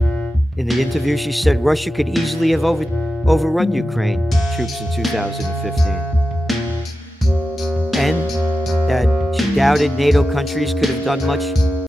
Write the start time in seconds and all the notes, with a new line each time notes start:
0.00 A#2
0.34 kick
0.52 floor tom
0.70 A#2, snare
0.88 floor tom
1.07 A#2
1.43 A#2, kick, floor tom
1.79 A#2
1.98 floor tom
2.15 A#2, snare
2.51 A#2, floor tom
2.88 A#2, floor tom
3.24 A#2, kick
3.60 A#2, high tom
3.78 mid tom
3.96 A#2, mid tom
4.14 floor tom
4.32 C#3, kick, floor tom, crash, tambourine
4.68 C#3, tambourine
4.86 floor tom
5.05 C#3, snare, tambourine
5.40 C#3, floor tom, tambourine
5.77 C#3, kick, floor tom, tambourine
6.13 C#3, kick
6.31 floor tom
6.49 A#2, snare, tambourine
6.67 floor tom
6.85 tambourine
7.21 D#2, kick, floor tom, tambourine
7.57 D#2, tambourine
7.76 floor tom
7.93 D#2, snare, tambourine
8.29 D#2, floor tom, tambourine
8.66 D#2, floor tom, tambourine
9.02 D#2, kick
9.21 floor tom
9.39 C2, snare, tambourine
9.57 floor tom
9.74 F2, tambourine
10.11 F#2, kick, floor tom, tambourine
10.47 F#2, tambourine
10.66 floor tom
10.83 F#2, snare, tambourine
11.19 F#2, floor tom, tambourine
11.56 F#2, kick, floor tom, tambourine